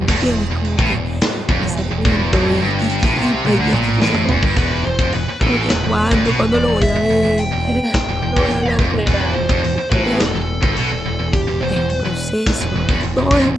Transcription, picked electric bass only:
0.08 0.21 E1 loud
0.23 0.49 E1 medium
0.50 0.76 E1 medium
0.78 0.91 A1 loud
0.93 1.19 E1 medium
1.49 1.62 F1 medium
1.63 1.89 E1 medium
1.91 2.04 E1 medium
2.05 2.31 E1 loud
2.33 2.59 F1 loud
2.61 3.00 G1 medium
3.03 3.16 A1 medium
3.16 3.43 C2 medium
3.45 3.58 A#1 medium
3.59 3.72 D2 medium
3.73 3.99 A#1 medium
4.01 4.27 A1 loud
4.30 4.42 E1 medium
4.43 4.56 G1 medium
4.57 4.83 E1 medium
4.85 4.98 E1 medium
4.99 5.12 F1 medium
5.15 5.27 E1 medium
5.28 muted picked electric bass stroke soft
5.41 5.68 A1 medium
5.71 5.84 E1 medium
5.85 6.10 E1 medium
6.11 6.25 G1 loud
6.26 6.39 B1 medium
6.40 6.53 E1 medium
6.54 6.67 E1 medium
6.68 6.95 E1 medium
6.96 7.09 E1 medium
7.11 7.24 E1 medium
7.25 7.51 E1 medium
7.53 7.79 E1 medium
8.09 8.22 E1 medium
8.22 8.36 E1 medium
8.37 8.50 E1 medium
8.51 8.64 E1 medium
8.66 8.78 E1 medium
8.79 8.92 F1 loud
8.94 9.06 E1 medium
9.07 9.34 E1 loud
9.36 9.49 E1 medium
9.49 9.63 F1 loud
9.64 9.77 E1 medium
9.78 muted picked electric bass stroke soft
9.91 10.18 A1 medium
10.20 10.33 E1 medium
10.34 10.61 E1 medium
10.63 10.76 G1 loud
10.77 10.90 B1 loud
10.91 11.04 E1 medium
11.06 11.19 E1 medium
11.19 11.46 E1 medium
11.47 11.60 E1 medium
11.61 11.74 E1 medium
11.75 12.01 E1 medium
12.03 12.30 E1 medium
12.60 12.73 E1 medium
12.74 12.87 E1 medium
12.88 13.02 E1 loud
13.03 13.16 E1 medium
13.17 13.30 E1 medium
13.31 13.44 F1 medium
13.45 13.56 E1 medium

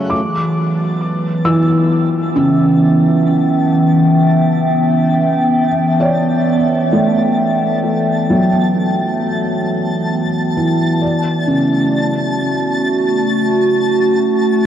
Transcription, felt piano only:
0.00 1.58 F#3 medium
0.10 1.65 D6 medium
1.45 2.32 E3 medium
1.45 5.66 E6 medium
2.36 6.57 C#3 medium
6.00 6.87 C#5 medium
6.00 10.21 D5 medium
6.93 8.47 A3 medium
8.30 12.49 F#3 medium
10.57 11.43 E3 medium
11.02 14.66 D5 soft
11.47 14.66 C#3 medium

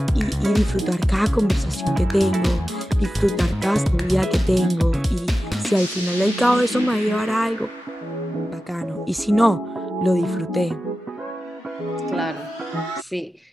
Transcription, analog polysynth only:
0.45 0.77 E3 medium
0.45 0.77 B3 medium
0.45 0.77 C#4 medium
0.45 0.77 G#4 medium
0.45 0.77 D#5 medium
0.79 0.87 E3 loud
0.79 0.87 B3 medium
0.79 0.88 C#4 medium
0.79 0.88 D#4 loud
0.79 0.88 G#4 loud
1.39 1.46 E3 medium
1.39 1.46 B3 medium
1.39 1.46 C#4 medium
1.39 1.46 D#4 medium
1.39 1.46 G#4 loud
1.73 2.31 F#3 medium
1.73 2.31 A3 medium
1.73 2.31 C#4 medium
1.73 2.31 E4 medium
1.73 2.31 G#5 medium
2.34 2.66 F#3 medium
2.34 2.66 A3 medium
2.34 2.66 C#4 medium
2.34 2.66 E4 medium
2.34 2.66 G#5 medium
2.68 2.81 F#3 medium
2.68 2.81 A3 medium
2.68 2.82 C#4 medium
2.68 2.82 E4 medium
2.68 2.82 G#4 medium
2.92 3.05 F#3 medium
2.92 3.05 G#3 medium
2.92 3.05 B3 medium
2.92 3.05 D#4 medium
2.92 3.05 G#4 loud
3.28 3.35 F#3 medium
3.28 3.35 G#3 medium
3.28 3.35 B3 medium
3.28 3.35 D#4 medium
3.28 3.35 G#4 loud
4.23 4.55 E3 medium
4.23 4.55 B3 medium
4.23 4.55 C#4 medium
4.23 4.55 G#4 medium
4.57 4.65 E3 loud
4.57 4.65 B3 loud
4.57 4.65 C#4 medium
4.57 4.66 D#4 loud
4.57 4.66 G#4 loud
5.41 5.48 E3 loud
5.41 5.48 B3 medium
5.41 5.48 C#4 medium
5.41 5.48 D#4 medium
5.41 5.48 G#4 loud
6.12 6.44 F#3 medium
6.12 6.44 A3 medium
6.12 6.44 C#4 medium
6.12 6.44 E4 medium
6.12 6.44 G#5 medium
6.46 6.59 F#3 medium
6.46 6.59 A3 medium
6.46 6.59 C#4 medium
6.46 6.60 E4 medium
6.46 6.60 G#4 medium
6.69 6.83 F#3 medium
6.69 6.83 G#3 medium
6.69 6.83 B3 medium
6.69 6.83 D#4 medium
6.69 6.83 G#4 medium
7.06 7.13 F#3 medium
7.06 7.13 G#3 medium
7.06 7.13 B3 medium
7.06 7.13 D#4 medium
7.06 7.13 G#4 loud
8.01 8.32 E3 medium
8.01 8.33 B3 medium
8.01 8.33 C#4 medium
8.01 8.33 G#4 medium
8.01 8.33 D#5 medium
8.35 8.43 E3 loud
8.35 8.43 B3 medium
8.35 8.43 C#4 medium
8.35 8.44 D#4 medium
8.35 8.44 G#4 loud
8.95 9.02 E3 medium
8.95 9.02 B3 medium
8.95 9.02 C#4 medium
8.95 9.02 D#4 medium
8.95 9.02 G#4 loud
9.29 9.87 F#3 medium
9.29 9.87 A3 medium
9.29 9.87 C#4 medium
9.29 9.87 E4 medium
9.29 9.87 G#4 medium
9.89 10.21 F#3 medium
9.89 10.22 A3 medium
9.89 10.22 C#4 medium
9.89 10.22 E4 medium
9.89 10.22 G#5 medium
10.24 10.37 F#3 medium
10.24 10.37 A3 medium
10.24 10.37 C#4 medium
10.24 10.38 E4 medium
10.24 10.38 G#4 medium
10.47 10.61 F#3 medium
10.47 10.61 G#3 medium
10.47 10.61 B3 medium
10.47 10.61 D#4 medium
10.47 10.61 G#4 medium
10.84 10.91 F#3 medium
10.84 10.91 G#3 medium
10.84 10.91 B3 medium
10.84 10.91 D#4 medium
10.84 10.91 G#4 loud
11.78 12.10 E3 medium
11.78 12.10 B3 medium
11.78 12.11 C#4 medium
11.78 12.11 G#4 medium
11.78 12.11 D#5 medium
12.12 12.21 E3 loud
12.12 12.21 B3 medium
12.12 12.21 C#4 medium
12.12 12.21 D#4 medium
12.12 12.21 G#4 loud
12.73 12.80 E3 medium
12.73 12.80 B3 medium
12.73 12.80 C#4 medium
12.73 12.80 D#4 medium
12.73 12.80 G#4 loud

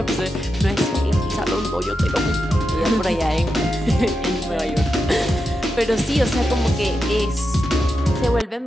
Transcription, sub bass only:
0.00 0.42 F#1 loud
0.43 0.59 A#1 medium
0.95 1.11 C#2 loud
1.13 1.98 F1 loud
1.99 2.15 D#1 loud
2.17 2.50 G#1 loud
2.51 3.19 F1 loud
3.21 3.40 A#1 loud
3.38 3.89 G#1 loud
3.90 4.75 D#1 loud
4.77 4.92 C#2 loud
4.94 5.27 G1 loud
5.29 5.97 D#1 loud
5.98 6.14 G1 medium
6.15 6.34 G1 loud
6.33 6.66 C#2 loud
6.67 7.53 A#1 loud
7.54 7.70 G#1 loud
7.72 8.05 C#2 loud
8.06 8.41 A#1 loud

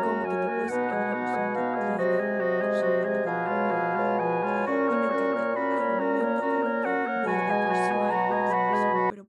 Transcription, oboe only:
0.03 0.25 F#4 medium
0.27 0.50 C#4 medium
0.49 0.70 F#4 medium
0.71 0.94 D#4 medium
0.92 1.15 G#4 medium
1.13 1.36 D#4 medium
1.34 1.54 G#4 medium
1.55 1.76 D#4 medium
1.75 1.97 G#4 medium
1.98 2.21 F#4 medium
2.20 2.42 G#4 medium
2.40 2.63 F#4 medium
2.61 2.82 G#4 medium
2.82 3.06 F#4 medium
3.04 3.25 G#4 medium
3.26 3.48 G#4 medium
3.47 3.73 F4 medium
3.71 3.97 G#4 medium
3.96 4.18 F4 medium
4.19 4.45 G#4 medium
4.43 4.66 F4 medium
4.66 4.90 F#4 medium
4.88 5.12 A#4 medium
5.10 5.34 F#4 medium
5.33 5.54 A#4 medium
5.55 5.79 F#4 medium
5.78 6.01 A#4 medium
5.99 6.22 F#4 medium
6.21 6.41 A#4 medium
6.42 6.64 F#4 medium
6.63 6.86 A#4 medium
6.85 7.08 F#4 medium
7.06 7.26 A#4 medium
7.28 7.52 F#4 medium
7.50 7.72 G#4 medium
7.70 7.93 F#4 medium
7.91 8.10 G#4 medium
8.10 8.33 F#4 medium
8.32 8.55 G#4 medium
8.53 8.75 F#4 medium
8.74 8.93 G#4 medium
8.94 9.10 F#4 medium

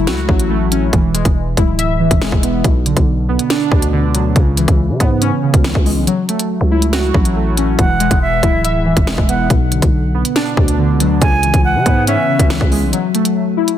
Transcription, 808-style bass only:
0.07 0.28 C#2 loud
0.29 0.90 A1 loud
0.93 1.24 E1 loud
1.25 1.56 E1 loud
1.57 2.09 D1 loud
2.11 2.31 E1 loud
2.32 2.63 E1 loud
2.64 2.95 B1 loud
2.97 3.38 B1 loud
3.72 4.05 D2 loud
4.04 4.21 C#2 loud
4.20 4.35 D2 loud
4.36 4.67 C#2 loud
4.68 4.91 C#2 loud
4.89 5.00 C#3 medium
5.00 5.31 G#2 loud
5.54 5.74 C#2 loud
5.75 5.98 C#2 loud
5.97 6.07 B1 loud
6.61 7.12 C#2 loud
7.14 7.76 A1 loud
7.79 8.10 E1 loud
8.11 8.42 E1 loud
8.43 8.94 D1 loud
8.97 9.17 E1 loud
9.18 9.49 E1 loud
9.50 9.81 B1 loud
9.82 10.23 B1 loud
10.57 10.91 D2 loud
10.89 11.07 C#2 medium
11.05 11.21 D2 loud
11.22 11.52 C#2 loud
11.54 11.77 C#2 loud
11.75 11.85 C#3 loud
11.86 12.17 G#2 loud
12.39 12.60 C#2 loud
12.61 12.84 C#2 loud
12.82 12.92 B1 loud

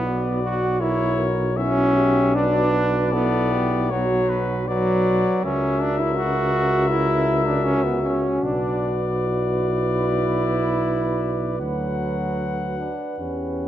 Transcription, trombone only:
0.00 0.42 B3 loud
0.43 0.82 F#4 loud
0.81 1.31 E4 loud
1.58 2.36 C#4 loud
2.35 3.14 D4 loud
3.13 3.92 B3 loud
3.90 4.68 F#3 loud
4.68 5.46 F#3 loud
5.44 5.83 C#4 loud
5.82 6.02 D4 loud
6.00 6.18 E4 loud
6.17 6.92 F#4 loud
6.90 7.48 E4 loud
7.46 7.66 D4 medium
7.64 7.86 C#4 loud
7.84 8.02 B3 medium
8.03 8.45 C#4 loud
8.44 8.96 D4 loud
9.24 11.57 E4 loud
11.59 12.76 F#3 medium
12.78 13.20 D4 medium
13.19 13.68 C#4 medium

